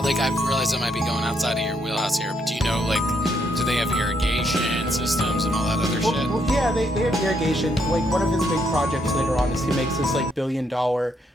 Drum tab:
SD |----------------|----o-------o---|----o-------o---|----o-------o---|
FT |----------------|o-------o--o--o-|o-------o--o--o-|o-------o--o--o-|
BD |----------------|o---------o-----|--------o-------|o---------o-----|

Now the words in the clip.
Like, I realize I might be going outside of your wheelhouse here, but do you know, like, do they have irrigation systems and all that other Well, shit? well, yeah, they, they have irrigation. Like one of his big projects later on is he makes this like billion dollar